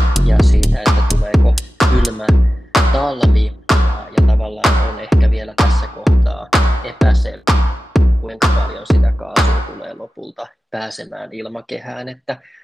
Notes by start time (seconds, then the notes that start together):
0.16 F#1, closed hi-hat
0.29 A#1
0.40 kick
0.53 D#1
0.63 D#1, closed hi-hat
0.87 kick, clap
1.10 D#1, closed hi-hat
1.34 kick
1.58 closed hi-hat
1.81 kick, clap
1.95 D#1
2.05 closed hi-hat
2.29 kick
2.76 kick, clap
3.23 kick
3.70 kick, clap
4.18 kick
4.65 kick, clap
5.12 kick
5.59 kick, clap
6.07 kick
6.54 kick, clap
7.01 kick
7.48 kick, clap
7.96 kick
8.43 kick, clap
8.90 kick
9.37 kick, clap